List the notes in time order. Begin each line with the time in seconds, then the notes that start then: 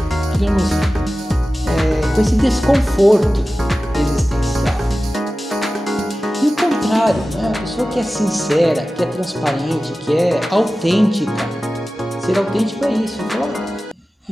Already playing: D#4 A#4 C#5 F#5
0.11 D#2 D#3 D#4 F#4 A#4 C#5 F5, closed hi-hat, open hi-hat
0.23 closed hi-hat, tambourine
0.34 kick, closed hi-hat, tambourine
0.47 D#2 D#3 D#4 F#4 A#4 C#5 D#5, closed hi-hat, tambourine
0.58 closed hi-hat, open hi-hat
0.71 D#2 D#3 D#4 F#4 A#4 C#5 D#5, closed hi-hat, tambourine
0.82 kick, snare, clap, closed hi-hat, tambourine
0.95 D#2 B2 D#4 F#4 A#4 C#5 D#5, cross-stick, closed hi-hat, tambourine
1.06 closed hi-hat, open hi-hat, high conga
1.18 tambourine
1.30 B1 B2 D#4 F#4 G#4 B4 D#5, kick, closed hi-hat, tambourine
1.43 tambourine
1.54 closed hi-hat, open hi-hat
1.60 B4
1.67 B1 B2 D#4 F#4 G#4 B4 D#5, tambourine
1.78 kick, snare, clap, closed hi-hat, tambourine
1.91 cross-stick, snare, closed hi-hat, tambourine
2.02 B1 B2 D#4 F#4 G#4 B4 F#5, closed hi-hat, open hi-hat
2.15 closed hi-hat, tambourine
2.26 kick, closed hi-hat, open hi-hat, tambourine
2.38 B1 B2 D#4 F#4 G#4 B4 D#5, kick, snare, closed hi-hat, tambourine
2.50 closed hi-hat, open hi-hat
2.63 B1 B2 D#4 F#4 G#4 B4 D#5, closed hi-hat, tambourine
2.74 kick, snare, clap, closed hi-hat, tambourine
2.87 B1 D#4 F#4 G#4 B4 D#5, cross-stick, tambourine
2.98 C#4, closed hi-hat, open hi-hat, high conga
3.12 closed hi-hat, tambourine
3.22 A#1 A#2 C#4 F4 G#4 A#4 C#5, kick, closed hi-hat, tambourine
3.35 snare, tambourine
3.46 A#4, closed hi-hat, open hi-hat
3.59 A#1 A#2 C#4 F4 G#4 A#4 C#5, tambourine
3.67 F5, kick, snare, clap, closed hi-hat
3.71 tambourine
3.83 cross-stick, closed hi-hat, tambourine
3.95 A#1 A#2 C#4 F4 G#4 A#4 D#5, closed hi-hat, open hi-hat
4.07 closed hi-hat, tambourine
4.18 kick, closed hi-hat, tambourine
4.31 A#1 A#2 C#4 F4 G#4 A#4 C#5, closed hi-hat, tambourine
4.43 closed hi-hat, open hi-hat
4.55 A#1 A#2 C#4 F4 G#4 A#4 C#5, closed hi-hat, tambourine
4.66 kick, snare, clap, closed hi-hat, tambourine
4.79 A#1 A#2 C#4 F4 G#4 A#4 C#5, cross-stick, closed hi-hat, tambourine
4.90 closed hi-hat, open hi-hat, high conga
5.03 tambourine
5.15 G#3 D#4 F#4 G#4 B4 D#5, closed hi-hat, tambourine
5.26 closed hi-hat, tambourine
5.38 closed hi-hat, open hi-hat
5.48 G#3 D#4 F#4 G#4 B4 D#5, clap, tambourine
5.62 snare, clap, closed hi-hat, tambourine
5.75 F#5, cross-stick, snare, closed hi-hat, tambourine
5.86 G#3 D#4 F#4 G#4 B4 F5, closed hi-hat, open hi-hat
5.99 closed hi-hat, tambourine, high conga
6.10 closed hi-hat, open hi-hat, tambourine
6.23 G#3 D#4 F#4 G#4 B4 D#5, snare, closed hi-hat, tambourine
6.34 closed hi-hat, open hi-hat
6.47 closed hi-hat, tambourine
6.58 snare, clap, closed hi-hat, tambourine
6.71 G#3 D#4 F#4 G#4 B4 D#5, snare, tambourine
6.82 closed hi-hat, open hi-hat, high conga
6.95 snare, closed hi-hat, tambourine
7.06 D#3 D#4 F#4 A#4 C#5 D#5 F#5 D#6, closed hi-hat, crash, impact, shaker
7.20 shaker
7.28 A#4, shaker
7.43 D#3 D#4 F#4 A#4 C#5 D#5, shaker
7.55 clap, closed hi-hat, shaker
7.67 closed hi-hat, shaker
7.78 D#3 D#4 F#4 A#4 C#5 F5, shaker
7.91 closed hi-hat, shaker
8.03 closed hi-hat, shaker
8.15 D#3 D#4 F#4 A#4 C#5 D#5, closed hi-hat, shaker
8.27 shaker
8.39 D#3 D#4 F#4 A#4 C#5 D#5, closed hi-hat, shaker
8.51 clap, closed hi-hat, shaker
8.63 B2 D#4 F#4 A#4 C#5 D#5, shaker
8.75 B4 G#5 D#6, closed hi-hat, shaker
8.88 B4, shaker
8.98 B2 D#4 F#4 G#4 B4 D#5, closed hi-hat, shaker
9.12 G#4, shaker
9.23 shaker
9.35 B2 D#4 F#4 G#4 B4 D#5, shaker
9.47 clap, closed hi-hat, shaker
9.59 closed hi-hat, shaker
9.70 B2 D#4 F#4 G#4 B4 F#5, shaker
9.83 closed hi-hat, shaker
9.95 closed hi-hat, shaker
10.07 B2 D#4 F#4 G#4 B4 D#5, closed hi-hat, shaker
10.19 shaker
10.31 B2 D#4 F#4 G#4 B4 D#5, closed hi-hat, shaker
10.43 clap, closed hi-hat, shaker
10.55 D#4 F#4 G#4 B4 D#5, shaker
10.66 C#4 A#4 C#6, shaker
10.80 shaker
10.91 A#2 C#4 F4 G#4 A#4 C#5, closed hi-hat, shaker
11.04 shaker
11.15 F5, closed hi-hat, shaker
11.27 A#2 C#4 F4 G#4 A#4 C#5, shaker
11.39 A#4, clap, closed hi-hat, shaker
11.51 closed hi-hat, shaker
11.63 A#2 C#4 F4 G#4 A#4 D#5, shaker
11.75 closed hi-hat, shaker
11.86 closed hi-hat, shaker
11.99 A#2 C#4 F4 G#4 A#4 C#5, closed hi-hat, shaker
12.11 shaker
12.23 A#2 C#4 F4 G#4 A#4 C#5, closed hi-hat, shaker
12.35 clap, closed hi-hat, shaker
12.47 A#2 C#4 F4 G#4 A#4 C#5, shaker
12.59 shaker
12.72 shaker
12.83 G#3 D#4 F#4 G#4 B4 D#5 F#6, closed hi-hat, shaker
12.95 closed hi-hat, shaker
13.07 shaker
13.13 B4
13.19 G#3 D#4 F#4 G#4 B4 D#5, shaker
13.30 clap, closed hi-hat, shaker
13.43 snare, closed hi-hat, shaker
13.54 G#3 D#4 F#4 G#4 B4 F5, shaker
13.67 F#5, closed hi-hat, shaker
13.79 closed hi-hat, shaker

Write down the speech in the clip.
digamos, é, com esse desconforto existencial. E o contrário, né? a pessoa que é sincera, que é transparente, que é autêntica. Ser autêntico é isso, eu falar, ah,